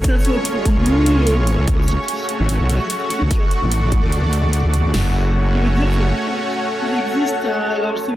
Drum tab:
HH |xxxxxxxx|xxxxxxxx|xxxxxxxx|o-------|
SD |--------|--------|--------|o-------|
FT |--------|--------|--------|o-------|
BD |o--o----|o-------|o--o----|--------|

HH |--------|
SD |--------|
FT |--------|
BD |--------|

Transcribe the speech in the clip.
ça soit pour nous, euh, pour la prostitution, pour plein de trucs, euh, donc on est, on est tranquille. Ce qui veut dire, c'est vrai hein, qu'il existe, alors je ne sais